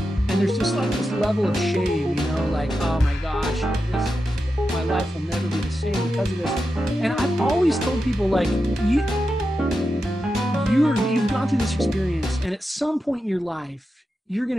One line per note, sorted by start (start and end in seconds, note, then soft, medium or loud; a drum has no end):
0.00 0.28 G2 medium
0.00 0.13 D#3 medium
0.00 0.13 G3 medium
0.00 0.13 C#4 medium
0.00 0.13 F4 medium
0.17 kick soft
0.29 0.59 G#2 medium
0.29 kick soft
0.29 snare medium
0.29 hi-hat pedal medium
0.29 ride medium
0.33 0.50 G4 medium
0.49 0.60 A#4 loud
0.60 0.91 A#2 medium
0.60 0.78 A3 medium
0.60 0.78 C#4 medium
0.60 0.78 D#4 medium
0.60 0.80 F4 medium
0.60 kick soft
0.60 ride medium
0.71 snare soft
0.79 1.07 G#3 medium
0.79 1.07 C4 medium
0.79 1.08 D4 medium
0.79 0.92 F4 medium
0.79 snare soft
0.92 1.22 C3 loud
0.92 kick soft
0.92 snare medium
0.92 hi-hat pedal medium
0.92 ride medium
1.10 1.21 G#3 medium
1.10 1.22 C4 medium
1.10 1.22 D4 medium
1.23 1.54 G#2 medium
1.23 kick soft
1.23 ride medium
1.43 1.53 G#3 medium
1.43 1.54 C4 medium
1.43 1.54 D4 medium
1.54 1.85 G2 loud
1.54 1.75 F4 medium
1.54 kick soft
1.54 snare medium
1.54 hi-hat pedal medium
1.54 ride medium
1.74 1.87 A#4 loud
1.74 ride soft
1.86 2.16 F2 medium
1.86 2.06 G#4 medium
1.86 kick soft
1.86 ride medium
2.05 2.12 F4 loud
2.17 2.48 D2 medium
2.17 kick soft
2.17 snare medium
2.17 hi-hat pedal medium
2.17 ride medium
2.35 2.77 G#3 medium
2.35 2.77 C4 medium
2.35 2.78 D4 medium
2.35 ride soft
2.50 2.59 C2 medium
2.59 2.70 A#1 medium
2.69 2.80 G#1 medium
2.69 snare medium
2.80 2.99 A#1 medium
2.80 2.98 G#3 medium
2.80 2.98 C4 medium
2.80 2.98 D4 medium
2.80 snare medium
2.80 hi-hat pedal medium
3.00 3.06 A#1 soft
3.00 kick medium
3.00 crash medium
3.12 3.42 F1 medium
3.12 kick soft
3.33 3.44 G#4 medium
3.42 3.74 G1 medium
3.42 3.74 A4 medium
3.42 kick soft
3.42 snare medium
3.42 hi-hat pedal medium
3.42 ride medium
3.62 3.73 F3 medium
3.62 3.73 A3 medium
3.62 3.73 D#4 medium
3.62 3.73 G4 medium
3.74 4.05 A1 medium
3.74 kick soft
3.74 ride medium
3.92 4.04 F3 medium
3.92 4.04 A3 medium
3.92 4.04 D#4 medium
3.92 4.04 G4 medium
4.06 4.36 A#1 medium
4.06 kick soft
4.06 snare medium
4.06 hi-hat pedal medium
4.06 ride medium
4.25 snare soft
4.25 ride soft
4.38 4.68 C2 medium
4.38 kick soft
4.38 ride medium
4.58 4.69 G#4 medium
4.69 4.99 D#2 medium
4.69 5.00 A4 medium
4.69 kick soft
4.69 snare medium
4.69 hi-hat pedal medium
4.69 ride medium
4.88 4.99 F3 medium
4.88 4.99 A3 medium
4.88 4.99 D#4 medium
4.88 4.99 G4 medium
5.00 5.31 F2 medium
5.00 kick soft
5.00 ride medium
5.32 5.62 G2 loud
5.32 kick soft
5.32 snare medium
5.32 hi-hat pedal medium
5.32 ride medium
5.51 snare medium
5.51 ride soft
5.62 5.93 D#2 medium
5.62 kick soft
5.62 ride medium
5.83 5.94 G#4 medium
5.94 6.24 A#2 medium
5.94 6.25 A#4 medium
5.94 kick soft
5.94 snare medium
5.94 hi-hat pedal medium
5.94 ride medium
6.14 ride medium
6.25 6.42 G2 loud
6.25 kick soft
6.25 ride medium
6.44 6.50 G2 soft
6.44 6.55 D#3 medium
6.44 6.55 C#4 medium
6.44 6.55 F4 medium
6.44 6.56 G4 medium
6.44 snare medium
6.57 6.87 D#2 loud
6.57 kick soft
6.57 snare medium
6.57 hi-hat pedal medium
6.57 ride medium
6.76 6.87 G#3 medium
6.76 6.87 C4 medium
6.76 6.87 D4 medium
6.87 7.06 A#2 medium
6.87 7.08 D4 medium
6.87 kick soft
6.87 ride medium
7.07 7.13 A#2 soft
7.07 7.19 D#4 loud
7.18 7.50 G2 medium
7.18 7.40 F4 medium
7.18 kick soft
7.18 snare medium
7.18 hi-hat pedal medium
7.18 ride medium
7.38 7.49 F3 medium
7.38 7.50 A3 medium
7.38 7.50 D#4 medium
7.38 7.51 G4 medium
7.38 7.50 G4 medium
7.38 ride soft
7.49 7.81 F2 medium
7.49 kick soft
7.49 ride medium
7.54 8.00 A4 medium
7.70 7.81 F3 medium
7.70 7.81 A3 medium
7.70 7.81 D#4 medium
7.70 7.82 G4 medium
7.81 7.92 D#2 loud
7.81 kick soft
7.81 snare medium
7.81 hi-hat pedal medium
7.81 ride medium
7.93 8.03 C2 medium
8.02 8.13 A1 medium
8.02 ride soft
8.13 8.32 A#1 medium
8.13 kick soft
8.13 ride medium
8.32 8.40 A#1 soft
8.32 8.74 G#3 medium
8.32 8.74 A#3 medium
8.32 8.74 C4 medium
8.32 8.74 D4 medium
8.32 8.74 F4 medium
8.44 8.75 B1 medium
8.44 kick soft
8.44 snare medium
8.44 hi-hat pedal soft
8.44 ride medium
8.64 ride soft
8.76 9.07 C2 medium
8.76 8.97 F4 medium
8.76 kick soft
8.76 ride medium
8.97 9.08 G4 medium
9.08 9.38 D2 medium
9.08 9.28 G#4 medium
9.08 kick soft
9.08 snare medium
9.08 hi-hat pedal medium
9.08 ride medium
9.28 9.42 A4 loud
9.28 ride soft
9.40 9.70 D#2 medium
9.40 9.60 G4 medium
9.40 kick soft
9.40 ride medium
9.58 10.00 G3 medium
9.58 10.00 A#3 medium
9.58 10.00 C#4 medium
9.58 9.67 C#4 medium
9.58 10.00 D#4 medium
9.58 10.00 F4 medium
9.71 10.02 F2 medium
9.71 kick soft
9.71 snare medium
9.71 hi-hat pedal medium
9.71 ride medium
10.02 10.21 G2 medium
10.02 10.23 F3 medium
10.02 10.23 F4 medium
10.02 kick soft
10.02 ride medium
10.22 10.28 G2 soft
10.22 10.34 G#3 medium
10.22 10.34 G#4 medium
10.34 10.65 G#2 medium
10.34 10.55 B3 medium
10.34 10.54 B4 medium
10.34 kick soft
10.34 snare medium
10.34 hi-hat pedal medium
10.34 ride medium
10.54 10.65 C#4 medium
10.54 10.65 C#5 medium
10.54 ride soft
10.66 10.96 A#2 medium
10.66 10.85 C4 medium
10.66 10.84 C5 medium
10.66 kick soft
10.66 ride medium
10.84 10.96 A#3 medium
10.84 10.96 A#4 medium
10.96 11.28 C3 medium
10.96 11.17 A3 medium
10.96 11.17 A4 medium
10.96 kick soft
10.96 snare medium
10.96 hi-hat pedal medium
10.96 ride medium
11.16 11.29 G#3 medium
11.16 11.28 G#4 medium
11.16 snare soft
11.16 ride soft
11.28 11.59 G#2 medium
11.28 11.88 G3 medium
11.28 11.88 G4 medium
11.28 kick soft
11.28 ride medium
11.60 11.91 D#2 loud
11.60 kick soft
11.60 snare medium
11.60 hi-hat pedal medium
11.60 ride medium
11.79 11.90 G#3 medium
11.79 11.90 A#3 medium
11.79 11.90 C4 medium
11.79 11.90 D4 medium
11.79 11.91 F4 medium
11.92 12.22 D2 medium
11.92 kick soft
11.92 ride medium
12.23 12.46 C2 medium
12.23 kick soft
12.23 snare medium
12.23 hi-hat pedal medium
12.23 ride medium
12.42 ride medium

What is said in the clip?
and there's just like this level of shame. You know, like oh my gosh, this my life will never be the same because of this. And I've always told people like you you're you've gone through this experience and at some point in your life you're going